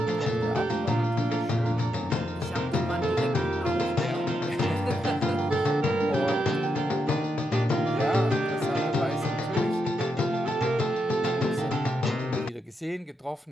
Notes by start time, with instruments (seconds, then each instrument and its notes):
Already playing: nylon-string guitar A#2 F3 A3 D4, alto saxophone A4
0.07 nylon-string guitar F3, cavaquinho A4 D5 F5 A#5, pandeiro
0.25 nylon-string guitar F2 A#2, pandeiro
0.41 nylon-string guitar F3 A3 D4, cavaquinho D5 F5 A#5, pandeiro
0.55 alto saxophone G4, cavaquinho A4 D5 F5 A#5, pandeiro
0.69 nylon-string guitar F3 A3 D4, cavaquinho D5 F5 A#5, pandeiro
0.87 nylon-string guitar A#2 F3 A3 D4, alto saxophone F4, cavaquinho A4 D5 F5 A#5, pandeiro
1.04 pandeiro
1.16 nylon-string guitar F3 A3 D4, cavaquinho A4 D5 F5 A#5, pandeiro
1.31 cavaquinho A4 D5 F5 A#5, pandeiro
1.49 nylon-string guitar F2 A#2, pandeiro
1.64 nylon-string guitar F3 A3 D4, cavaquinho D5 F5 A#5, pandeiro
1.77 cavaquinho A4 D5 F5 A#5, pandeiro
1.93 nylon-string guitar F#2 D#3 A#3 C4, pandeiro
2.10 nylon-string guitar F2, cavaquinho D#4 A#4 C5 F5, pandeiro
2.28 pandeiro
2.41 cavaquinho D#4 A#4 C5 F5, pandeiro
2.55 nylon-string guitar C3 D#3 A#3 C4, cavaquinho D#4 A#4 C5 F5, pandeiro
2.72 nylon-string guitar F2 C3 D#3 A#3 C4, alto saxophone F4, pandeiro
2.89 cavaquinho A#4 C5 F5, pandeiro
3.01 cavaquinho D#4 A#4 C5 F5, alto saxophone A4, pandeiro
3.17 nylon-string guitar C3 D#3 A#3 C4, cavaquinho A#4 C5 F5, pandeiro
3.34 nylon-string guitar F2, cavaquinho D#4 A#4 C5 F5, alto saxophone G4, pandeiro
3.53 pandeiro
3.64 nylon-string guitar D#3 A#3 C4, cavaquinho D#4 A#4 C5 F5, alto saxophone F4, pandeiro
3.80 nylon-string guitar F2, cavaquinho D#4 A#4 C5 F5, pandeiro
3.97 nylon-string guitar C3 D#3 F3 A#3 C4, pandeiro
4.14 cavaquinho A#4 C5 F5, pandeiro
4.27 cavaquinho D#4 A#4 C5 F5, pandeiro
4.42 pandeiro
4.58 nylon-string guitar G2 F3 A#3 D4, cavaquinho F4 A#4 D5 G5, pandeiro
4.76 pandeiro
4.89 cavaquinho F4 A#4 D5 G5, pandeiro
5.03 nylon-string guitar D3 F3 A#3 D4, cavaquinho F4 A#4 D5 G5, pandeiro
5.21 nylon-string guitar G2 D3 F3 A#3 D4, alto saxophone F4, pandeiro
5.37 cavaquinho A#4 D5 G5, pandeiro
5.50 cavaquinho F4 A#4 D5 G5, alto saxophone A4, pandeiro
5.65 nylon-string guitar D3 F3 A#3 D4, cavaquinho A#4 D5 G5, pandeiro
5.82 nylon-string guitar G2, cavaquinho F4 A#4 D5 G5, alto saxophone A#4, pandeiro
6.00 nylon-string guitar F3 A#3 D4, pandeiro
6.13 nylon-string guitar F3 A#3 D4, cavaquinho F4 A#4 D5 G5, alto saxophone G4, pandeiro
6.28 nylon-string guitar G2, cavaquinho F4 A#4 D5 G5, pandeiro
6.46 nylon-string guitar D3 F3 A#3 D4, pandeiro
6.63 cavaquinho A#4 D5 G5, pandeiro
6.75 cavaquinho F4 A#4 D5 G5, pandeiro
6.90 nylon-string guitar A#3 D4 G4, pandeiro
7.07 nylon-string guitar D#3, cavaquinho D4 G4 D5 D#5, pandeiro
7.24 pandeiro
7.38 cavaquinho D4 G4 D5 D#5, pandeiro
7.51 nylon-string guitar A#2 A#3 D4 G4, cavaquinho D4 G4 D5 D#5, pandeiro
7.69 nylon-string guitar A#2 D#3, alto saxophone F4, pandeiro
7.85 cavaquinho G4 D5 D#5, pandeiro
7.99 cavaquinho D4 G4 D5 D#5, alto saxophone A4, pandeiro
8.13 nylon-string guitar A#2 A#3 D4 G4, cavaquinho G4 D5 D#5, pandeiro
8.30 nylon-string guitar D#3, cavaquinho D4 G4 D5 D#5, alto saxophone G4, pandeiro
8.48 nylon-string guitar A#3 D4 G4, pandeiro
8.60 nylon-string guitar A#3 D4 G4, cavaquinho D4 G4 D5 D#5, alto saxophone F4, pandeiro
8.74 nylon-string guitar D#3, cavaquinho D4 G4 D5 D#5, pandeiro
8.93 nylon-string guitar A#2 D#3 A#3 D4 G4, pandeiro
9.09 cavaquinho G4 D5 D#5, pandeiro
9.21 cavaquinho D4 G4 D5 D#5, pandeiro
9.39 pandeiro
9.53 nylon-string guitar F3 A3 C4 G4, cavaquinho G4 A4 F5 A5, pandeiro
9.73 pandeiro
9.84 cavaquinho G4 A4 F5 A5, pandeiro
9.98 nylon-string guitar C3 A3 C4 G4, cavaquinho G4 A4 F5 A5, pandeiro
10.17 nylon-string guitar C3 F3 A3 C4 G4, alto saxophone F4, pandeiro
10.33 cavaquinho G4 F5 A5, pandeiro
10.46 cavaquinho G4 A4 F5 A5, alto saxophone A4, pandeiro
10.61 nylon-string guitar C3 A3 C4 G4, cavaquinho G4 F5 A5, alto saxophone A#4, pandeiro
10.78 nylon-string guitar F3, cavaquinho G4 A4 F5 A5, alto saxophone A4, pandeiro
10.96 pandeiro
11.09 nylon-string guitar A3 C4 G4, cavaquinho G4 A4 F5 A5, pandeiro
11.23 nylon-string guitar F3, cavaquinho G4 A4 F5 A5, pandeiro
11.41 nylon-string guitar C3 F3 A3 C4 G4, pandeiro
11.57 nylon-string guitar D#3, cavaquinho G4 F5 A5, pandeiro
11.71 nylon-string guitar D3, cavaquinho G4 A4 F5 A5, pandeiro
11.85 nylon-string guitar C3, pandeiro
12.03 nylon-string guitar C3 A#3 D#4 G4, cavaquinho D#4 A#4 C5 D#5, pandeiro
12.19 pandeiro
12.32 nylon-string guitar A#3 D#4 G4, cavaquinho D#4 A#4 C5 D#5, pandeiro